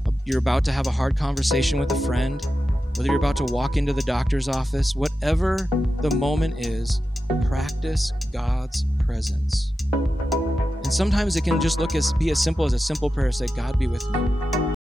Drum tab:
HH |-x-x-x-x|-x-x-x-x|-x-x-x-x|-x-x-x-x|
BD |o-o-o-o-|o-o-o-o-|o-o-o-o-|o-o-o-o-|

HH |-x-x-x-x|-x-x-x-x|-x-x-x-x|
BD |o-o-o-o-|o-o-o-o-|o-o-o-o-|